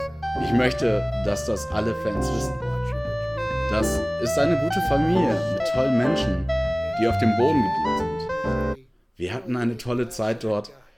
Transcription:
Already playing: D#2
0.23 G5
0.35 C2 D3 G3 C4 F4
0.67 D5
0.80 B1 E5
1.12 E5
1.26 D2 D5
1.57 C5
1.70 E2
2.15 C2 D3 G3 C4 F4
2.60 B1 B4
2.92 D5
3.05 A1
3.38 C5
3.50 C2
3.80 E3 A3 D4 G4 D5
3.95 E2
4.26 E5
4.40 A1
4.70 G5
4.85 A#1
5.15 A#3 C#4 E4 G4 A5
5.30 A1 D5
5.60 E5, muted upright bass stroke
5.74 D2
6.03 A3 D4 G4 C5 D5
6.20 C2
6.49 E5
6.65 E2
6.93 F5, muted upright bass stroke
7.10 G2
7.40 A5
7.54 D2
7.84 A3 D4 G4 B4 B5
7.99 E2 A4
8.29 C5, muted upright bass stroke
8.44 C2 A3 D4 G4 B4

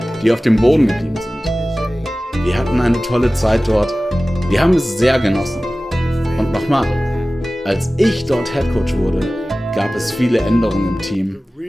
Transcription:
Already playing: A1 E3 D4 A4 C5 E5
0.01 A4
0.08 A4
0.14 A4
0.25 A4 B4 C5 E5
0.54 A1 A3 A4
0.87 G#4 A4 C5 E5
1.15 A4 C5 E5
1.44 A1 E3 E5
1.76 A4 C5 D5 E5
2.04 C4 A4 C5 E5
2.32 F1 F3 D4 B4
2.64 F4 A4 C5
2.91 F4 A4 C5
3.21 F1 C3 A4
3.32 A4
3.41 A4
3.49 A4
3.54 F4 A4 C5
3.62 A4
3.70 A4
3.82 F4 A4 C5 D5
4.11 F1 F3 C5
4.19 C5
4.27 C5
4.35 C5
4.42 F4 A4 C5
4.50 C5
4.58 C5
4.72 F4 A4 B4 C5
5.01 F1 C3 E5
5.32 F4 A4 C5 D5
5.62 F4 A4 C5
5.91 E1 E3 E4 B4
6.24 E4 G#4 A4 B4
6.53 E4 G#4 B4
6.82 E1 B2 G#4
7.13 E4 G#4 B4
7.41 E4 G#4 B4
7.71 E1 E3 A4
8.04 E4 G#4 B4
8.32 E4 G#4 A4 B4
8.60 E1 B2 B4
8.93 E4 G#4 B4
9.21 D4 E4 G#4 B4
9.50 A1 A3 C4 E4
9.81 E4 G#4 A4 C5
10.10 E4 A4 C5
10.39 A1 E3 C5
10.71 E4 A4 C5
10.99 E4 A4 B4 C5

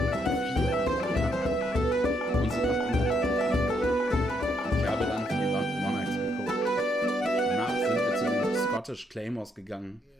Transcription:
Already playing: A2 E3 G3 C4 G4 D5
0.08 F#5
0.12 A2 E3 G3 C4 G4 E5, bodhran
0.25 F#5, bodhran
0.35 G3 C4 G4
0.56 A2 E3 G3 C4 G4 G5, bodhran
0.68 E5 A5
0.73 E5, bodhran
0.86 E3 G3 C4 G4 C5, bodhran
1.00 D5 E5, bodhran
1.09 A2 E3 G3 C4 G4
1.15 E5, bodhran
1.24 F#5
1.28 C5 D5
1.32 A2 E3 G3 C4 G4 C5, bodhran
1.42 E5 F#5, bodhran
1.52 G3 C4 G4
1.61 B4, bodhran
1.72 G3 B3 D4 A4 D5, bodhran
1.76 F#4
1.91 B4, bodhran
2.04 G3 B3 D4 F#4 D5, bodhran
2.21 bodhran
2.27 G3 B3 D4 F#4 E5
2.33 D5, bodhran
2.50 G3 B3 D4 F#4 E5, bodhran
2.64 F#5, bodhran
2.72 B3 D4 F#4
2.80 bodhran
2.89 A5
2.93 G3 B3 D4 F#4 G5, bodhran
3.05 F#5 A5
3.10 E5, bodhran
3.22 G3 B3 D4 F#4 D5, bodhran
3.36 E5 F#5
3.41 E5, bodhran
3.47 G3 B3 D4 F#4 E5
3.51 D5, bodhran
3.68 G3 B3 D4 F#4 A4, bodhran
3.81 B4, bodhran
3.89 B3 D4 F#4
4.00 bodhran
4.07 A2 G3 C4 A4 D5
4.12 E4 G4 A4, bodhran
4.28 B4, bodhran
4.40 G3 C4 E4 G4 D5, bodhran
4.59 bodhran
4.64 A2 G3 C4 E4 G4 E5
4.70 D5, bodhran
4.83 A2 G3 E5 F#5
4.88 C4 E4 G4 E5, bodhran
5.00 F#5, bodhran
5.08 C4 E4 G4
5.16 E5, bodhran
5.26 G2 D3 G5 A5
5.30 G3 B3 D4 G4 G5
5.60 G3 B3 D4 G4
5.83 G2 D3 G3 B3 D4 G4
6.05 G2 D3 G3 B3 D4 G4
6.27 G3 B3 D4 G4
6.46 G3 B3 D4 F#4 A4 B4 A5
6.62 B4 D5
6.67 B4
6.77 G3 B3 D4 F#4 D5
7.01 G3 B3 D4 F#4 E5
7.07 D5
7.21 G3 B3 E5 F#5
7.26 D4 F#4 E5
7.38 F#5
7.46 B3 D4 F#4
7.51 F#5 G#5
7.67 G3 B3 D4 F#4 G5
7.82 E5 A5
7.95 G3 B3 D4 F#4 D5
8.11 E5 F#5
8.16 E5
8.20 G3 B3 D4 F#4
8.24 D5 F#5
8.40 G3 B3 A4 E5
8.44 D4 F#4 A4
8.55 B4
8.64 B3 D4 F#4

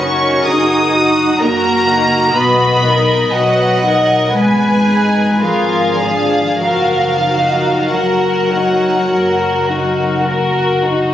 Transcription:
Already playing: F#1 C#4 D#4 F#4 A#4 C#6
0.44 F#1 D#4 F#4 G#4 A#4 D#6
0.93 D#4 F#4
1.40 F#1 A#3 F#4 A#4 A#5
1.88 D#4 F#4
2.35 B1 B3 F#4 B4 D#5 B5
2.84 D#4 A#4
3.32 B1 F#3 F#4 B4 F#5
3.84 D#4 A#4
4.34 G#1 G#3 B3 B4 G#5
4.88 D#4 G#4
5.42 G#1 F3 F4 G#4 A#4 F5
6.00 D4 G#4
6.62 F#1 F3 F#4 A#4 F5
7.27 D#4 F#4
7.90 F#1 F#3 F#4 A#4 F#5
8.50 D#4 F#4
9.09 F#1 F#4 A#4
9.67 D#4 F#4
10.24 F#1 F#4 A#4
10.82 D#4 F#4

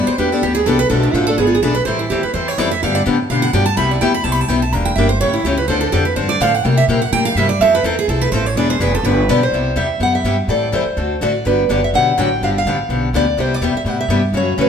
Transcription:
Already playing: E3 B3 D4 G4
0.07 C5, muted upright bass stroke
0.18 E2 E3 B3 D4 G4 B4
0.32 B3 D4 G4 A4
0.42 D2 E3 B3 D4 G4
0.55 G#4
0.66 C2 E3 B3 D4 G4 A4
0.79 B4
0.90 B1 B2 F3 A3 D4 A4
1.03 D4
1.13 A1 B2 F3 A3 D4 F4 A4
1.27 A3 D4 A4
1.38 G#1 E3 B3 D4 G#4
1.47 F4
1.55 G#4
1.62 B1 E3 B3 D4 G#4 A4
1.75 B4
1.85 A1 E3 G3 C4 E4 A4 C5
1.99 E4
2.10 D2 E3 G3 C4 E4 G4 A4
2.23 B4, muted upright bass stroke
2.34 E2 E3 G3 C4 E4 A4 C5
2.48 C#5
2.58 F2 E3 G3 C4 E4 A4 D5
2.71 E5
2.83 G2 D3 F3 B3 D4 G4 F5
2.95 D5
3.06 A2 D3 F3 B3 D4 G4
3.30 B2 D3 F3 B3 D4 G4 F5
3.42 F#5
3.53 G2 D3 F3 B3 D4 G4 G5
3.66 A5
3.77 C2 C3 G3 B3 E4 G4 B5
3.91 D5
4.01 E2 C3 G3 B3 E4 G4 G5
4.14 B5
4.24 C2 C3 G3 B3 E4 G4 A5
4.32 B5
4.41 A5
4.48 B1 C3 G3 B3 E4 G4 G5
4.62 A5
4.72 E1 E3 A#3 D4 G4 A#5
4.85 G5
4.96 G1 E3 A#3 D4 G4 E5
5.09 C5
5.21 A1 C#3 E3 A3 C#4 G4 C#5
5.34 E4
5.44 C#2 C#3 E3 A3 C#4 G4
5.57 B4
5.68 D2 D3 F3 C4 D4 A4 C5
5.81 A4
5.92 F2 D3 F3 C4 D4 G4 A4
6.05 B4
6.16 G2 D3 F3 C4 D4 A4 C5
6.29 D5
6.40 A2 D3 F3 C4 D4 A4 F5
6.54 F#5
6.65 C3 G3 A#3 E4 G4 G5
6.77 E5
6.88 A#2 C3 G3 A#3 E4 G4
7.02 F#5
7.12 A2 C3 G3 A#3 E4 G4 G5
7.25 F5
7.35 G2 C3 G3 A#3 E4 G4 E5
7.49 D5
7.60 F2 F3 C4 E4 A4 E5
7.75 B4
7.84 E2 F3 C4 E4 A4 A#4
7.99 G#4
8.08 C2 F3 C4 E4 A4
8.22 B4
8.32 A1 F3 C4 E4 A4 C5
8.46 C#5
8.56 E1 E3 B3 D4 G#4 D5
8.70 C5
8.79 F1 E3 B3 D4 G#4 B4
8.95 A4
9.03 G1 D3 F3 B3 D4 G4 B4
9.28 B1 D3 F3 B3 D4 G4 D5
9.43 C5
9.52 C2 C3 G3 B3 E4 G4
9.76 E2 C3 G3 B3 E4 G4 E5
10.00 F#2 C3 G3 B3 E4 G4 F#5
10.15 E5
10.24 G2 C3 G3 B3 E4 G4
10.48 A2 E3 G3 C4 E4 A4 D5
10.72 E2 E3 G3 C4 E4 A4 C5
10.86 muted upright bass stroke
10.97 D2 D3 A3 C4 F#4 A4
11.21 A1 D3 A3 C4 F#4 A4 D5
11.45 G1 D3 F#3 B3 D4 G4 B4
11.69 F#1 D3 F#3 B3 D4 G4 D5
11.84 E5
11.93 B1 D3 F#3 B3 D4 G4 F#5
12.17 A1 D3 F#3 B3 D4 G4 G5
12.41 G1 D3 F3 B3 D4 G4 F5
12.58 F5
12.66 A1 D3 F3 B3 D4 G4
12.89 B1 D3 F3 B3 D4 G4
13.13 D2 D3 F3 B3 D4 G4 D5
13.37 C2 C3 G3 B3 E4 G4 C5
13.54 D5
13.61 E2 C3 G3 B3 E4 G4 E5
13.74 E5, muted upright bass stroke
13.85 A2 C3 G3 B3 E4 G4 F#5
14.01 E5
14.08 G2 C3 G3 B3 E4 G4
14.33 F#2 C#3 E3 A3 C#4 F#4
14.37 C#5
14.57 E2 C#3 E3 A3 C#4 F#4 B4

